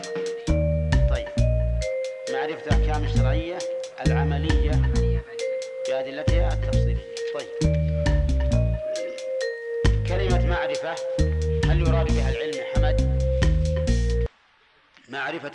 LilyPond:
<<
  \new Staff \with { instrumentName = "Vibraphone" } { \time 4/4 \key aes \lydian \tempo 4 = 67 bes'8 d''4 ees''8 c''8 bes'4 c''8~ | c''8 bes'4 bes'8 c''4 c''8 bes'8 | bes'8 d''4 ees''8 c''8 bes'4 c''8~ | c''8 bes'4 bes'8 c''4. bes'8 | }
  \new Staff \with { instrumentName = "Clean electric guitar" } { \clef bass \time 4/4 \key aes \lydian r8 ees8 c16 r16 bes,8 r4 aes,8 bes,16 r16 | r8 ees8 d16 c16 bes,16 r4 r16 aes,8 bes,16 r16 | r8 ees8 d16 c16 bes,16 r4 r16 aes,8 bes,16 r16 | r8 ees8 d16 c16 bes,16 r8 aes,16 c8 ees8 bes,8 | }
  \new Staff \with { instrumentName = "Fingered electric bass" } { \clef bass \time 4/4 \key aes \lydian r8 ees,8 c,16 r16 bes,,8 r4 aes,,8 bes,,16 r16 | r8 ees,8 d,16 c,16 bes,,16 r4 r16 aes,,8 bes,,16 r16 | r8 ees,8 d,16 c,16 bes,,16 r4 r16 aes,,8 bes,,16 r16 | r8 ees,8 d,16 c,16 bes,,16 r8 aes,,16 c,8 ees,8 bes,,8 | }
  \new DrumStaff \with { instrumentName = "Drums" } \drummode { \time 4/4 hh16 hh16 hh8 <hh bd ss>16 hh16 hh8 hh16 hh16 hh8 <hh bd ss>16 hh16 hh8 | hh16 hh16 hh8 <hh bd ss>16 hh16 hh8 hh16 hh16 hh8 <hh bd ss>16 hh16 hh8 | hh16 hh16 hh8 <hh bd ss>16 hh16 hh8 hh16 hh16 hh8 <hh bd ss>16 hh16 hh8 | hh16 hh16 hh16 hh16 <hh bd ss>16 hh16 hho8 hh16 hh16 hh16 hh16 <hh bd ss>16 hh16 hho16 hh16 | }
>>